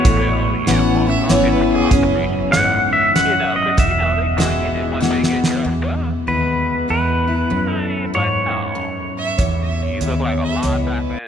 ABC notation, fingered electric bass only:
X:1
M:3/4
L:1/8
Q:"Swing" 1/4=96
K:E
V:1 name="Fingered electric bass" clef=bass
A,,,2 A,,,2 G,,,2 | F,,,6 | E,,,6 | E,,2 D,,2 E,,2 |
F,,6 | E,,2 D,,2 C,,2 |]